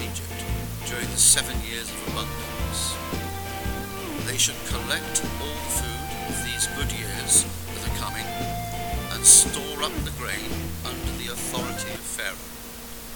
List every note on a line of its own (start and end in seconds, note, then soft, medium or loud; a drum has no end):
0.00 0.49 F1 medium
0.30 0.60 G3 medium
0.30 0.60 B3 medium
0.30 0.60 F4 medium
0.30 0.60 A4 medium
0.30 closed hi-hat medium
0.48 1.00 A1 medium
0.48 kick medium
0.48 closed hi-hat medium
0.81 1.12 G3 medium
0.81 1.12 B3 medium
0.81 1.12 F4 medium
0.81 1.11 A4 medium
0.81 closed hi-hat medium
1.02 1.54 B1 medium
1.02 snare loud
1.02 closed hi-hat medium
1.34 1.55 G3 medium
1.34 1.55 B3 medium
1.34 1.55 F4 medium
1.34 1.54 A4 medium
1.34 snare soft
1.34 closed hi-hat medium
1.54 2.06 C2 medium
1.54 kick loud
1.54 closed hi-hat medium
1.88 2.18 C4 medium
1.88 2.18 E4 medium
1.88 2.17 A#4 medium
1.88 2.17 D5 medium
1.88 closed hi-hat medium
2.07 2.59 D2 medium
2.07 2.24 A#4 medium
2.07 2.25 D5 medium
2.07 snare loud
2.07 closed hi-hat medium
2.25 2.41 A#4 medium
2.25 2.43 D5 medium
2.40 2.71 C4 medium
2.40 2.70 E4 medium
2.40 2.70 A#4 medium
2.40 2.59 A#4 medium
2.40 2.70 D5 medium
2.40 2.61 D5 medium
2.40 closed hi-hat medium
2.59 3.11 E2 medium
2.59 2.77 E4 medium
2.59 2.78 C5 medium
2.59 kick loud
2.59 closed hi-hat medium
2.79 2.94 E4 medium
2.79 2.95 C5 medium
2.92 3.23 C4 medium
2.92 3.22 E4 medium
2.92 3.11 E4 medium
2.92 3.22 A#4 medium
2.92 3.22 D5 loud
2.92 closed hi-hat medium
2.96 3.13 C5 medium
3.12 3.64 F2 medium
3.12 4.16 G4 medium
3.12 snare loud
3.12 closed hi-hat medium
3.46 3.76 C4 medium
3.46 3.76 E4 medium
3.46 3.75 A#4 medium
3.46 3.75 D5 medium
3.46 snare soft
3.46 closed hi-hat medium
3.65 4.17 G2 medium
3.65 kick loud
3.65 snare soft
3.65 closed hi-hat medium
3.97 4.28 C4 medium
3.97 4.28 E4 medium
3.97 4.28 A#4 medium
3.97 4.28 D5 medium
3.97 closed hi-hat medium
4.18 4.49 A2 medium
4.18 snare loud
4.18 closed hi-hat medium
4.50 4.81 C4 medium
4.50 4.81 E4 medium
4.50 4.81 A#4 medium
4.50 4.80 D5 medium
4.50 muted fingered electric bass stroke soft
4.50 closed hi-hat medium
4.70 5.22 G2 medium
4.70 4.90 A#4 medium
4.70 4.89 G5 medium
4.70 kick loud
4.70 snare soft
4.70 closed hi-hat medium
4.91 5.06 A#4 medium
4.91 5.06 G5 medium
5.04 5.34 C4 medium
5.04 5.34 E4 medium
5.04 5.34 A#4 medium
5.04 5.23 A#4 medium
5.04 5.34 D5 medium
5.04 5.24 G5 medium
5.04 closed hi-hat medium
5.23 5.75 D#2 medium
5.23 5.41 D5 medium
5.23 5.42 A#5 medium
5.23 snare loud
5.23 closed hi-hat medium
5.44 5.59 D5 medium
5.44 5.60 A#5 medium
5.56 5.77 C4 medium
5.56 5.77 E4 medium
5.56 5.76 A#4 medium
5.56 5.76 D5 medium
5.56 closed hi-hat medium
5.61 5.77 A#5 medium
5.76 6.27 D2 medium
5.76 7.31 G5 medium
5.76 kick loud
5.76 closed hi-hat medium
6.09 6.39 G3 medium
6.09 6.39 B3 medium
6.09 6.39 F4 medium
6.09 6.39 A4 medium
6.09 closed hi-hat medium
6.29 6.80 G1 medium
6.29 snare loud
6.29 closed hi-hat medium
6.62 6.93 G3 medium
6.62 6.92 B3 medium
6.62 6.92 F4 medium
6.62 6.92 A4 medium
6.62 closed hi-hat medium
6.81 7.33 A1 medium
6.81 kick loud
6.81 closed hi-hat medium
7.14 7.45 G3 medium
7.14 7.45 B3 medium
7.14 7.45 F4 medium
7.14 7.44 A4 medium
7.14 closed hi-hat medium
7.34 7.86 F1 medium
7.34 snare loud
7.34 closed hi-hat medium
7.67 7.98 G3 medium
7.67 7.98 B3 medium
7.67 7.97 F4 medium
7.67 7.97 A4 medium
7.67 closed hi-hat medium
7.86 8.38 G1 medium
7.86 kick loud
7.86 closed hi-hat medium
7.91 8.06 A#5 medium
8.09 8.24 G5 medium
8.19 8.50 G3 medium
8.19 8.50 B3 medium
8.19 8.49 F4 medium
8.19 8.50 A4 medium
8.19 snare soft
8.19 closed hi-hat medium
8.28 8.94 F5 medium
8.40 8.91 A1 medium
8.40 snare loud
8.40 closed hi-hat medium
8.73 9.03 G3 medium
8.73 9.03 B3 medium
8.73 9.03 F4 medium
8.73 9.03 A4 medium
8.73 closed hi-hat medium
8.92 9.44 B1 medium
8.92 kick loud
8.92 closed hi-hat medium
8.97 9.12 D5 medium
9.15 9.28 G4 medium
9.26 9.56 G3 medium
9.26 9.56 B3 medium
9.26 9.56 F4 medium
9.26 9.97 G4 medium
9.26 9.56 A4 medium
9.26 closed hi-hat medium
9.45 9.97 C2 medium
9.45 snare loud
9.45 closed hi-hat medium
9.79 9.99 G3 medium
9.79 9.99 B3 medium
9.79 9.99 F4 medium
9.79 9.99 A4 medium
9.79 closed hi-hat medium
9.98 10.50 D2 medium
9.98 kick loud
9.98 closed hi-hat medium
10.31 10.62 D3 medium
10.31 10.62 C4 medium
10.31 10.62 E4 medium
10.31 10.61 F#4 medium
10.31 snare soft
10.31 closed hi-hat medium
10.50 11.03 E2 medium
10.50 snare loud
10.50 closed hi-hat medium
10.84 11.15 D3 medium
10.84 11.15 C4 medium
10.84 11.14 E4 medium
10.84 11.14 F#4 medium
10.84 closed hi-hat medium
11.04 11.55 F#2 medium
11.04 kick loud
11.04 closed hi-hat medium
11.37 11.67 D3 medium
11.37 11.67 C4 medium
11.37 11.67 E4 medium
11.37 11.67 F#4 loud
11.37 closed hi-hat medium
11.56 11.96 G2 medium
11.56 11.76 F5 loud
11.56 snare loud
11.56 closed hi-hat medium
11.77 11.93 C5 medium
11.90 11.96 D3 medium
11.90 11.96 C4 medium
11.90 11.96 E4 medium
11.90 11.96 F#4 medium
11.90 snare soft
11.90 closed hi-hat medium